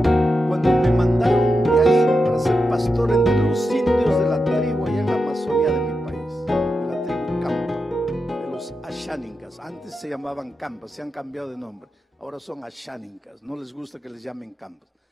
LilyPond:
<<
  \new Staff \with { instrumentName = "Nylon-string guitar" } { \time 4/4 \key ees \minor \tempo 4 = 149 r4. ges'4. aes'4 | bes'4 c''4. r4 bes'8~ | bes'4 ces''4 des''4 ees''4~ | ees''8 r4 bes'4. ces''4 |
des''4 ees''4. r4 bes'8 | ces''8 des''8 ees''4 r4. des''8 | ees''8 f''8 ges''4 r4. ees''8 | f''8 ges''8 aes''4 r2 | }
  \new Staff \with { instrumentName = "Nylon-string guitar" } { \time 4/4 \key ees \minor << { <bes c' ges'>4. <bes c' ges'>4. <bes c' ges'>4~ | <bes c' ges'>8 <bes c' ges'>4. <bes c' ges'>2 | <ces' ges' bes'>4. <ces' ges' bes'>4. <ces' ges' bes'>4 | r8 <ces' ges' bes'>4. <ces' ges' bes'>4. r8 |
<ces' ees' aes'>4. <ces' ees' aes'>4 <ces' ees' aes'>8 <ces' ees' aes'>4 | r8 <ces' ees' aes'>4. <ces' ees' aes'>2 | <ces' ges' bes'>4. <ces' ges' bes'>4 <ces' ges' bes'>8 <ces' ges' bes'>4~ | <ces' ges' bes'>8 <ces' ges' bes'>4. <ces' ges' bes'>4. r8 | } \\ { ees2 bes,2 | ees2 bes,2 | aes2 ees2 | aes2 ees2 |
f2 f2 | f2 f2 | aes2 ees2 | aes2 ees2 | } >> }
  \new Staff \with { instrumentName = "Upright bass" } { \clef bass \time 4/4 \key ees \minor ees,8 r4 bes,,8 bes,,4 bes,,4 | ees,8 r4 bes,,8 bes,,4 bes,,4 | aes,,8 r4 ees,8 ees,4 ees,4 | aes,,8 r4 ees,8 ees,4 ees,4 |
f,,8 r4 ces,8 ces,4 ces,4 | f,,8 r4 ces,8 ces,4 ces,4 | aes,,8 r4 ees,8 ees,4 ees,4 | aes,,8 r4 ees,8 ees,4 ees,4 | }
>>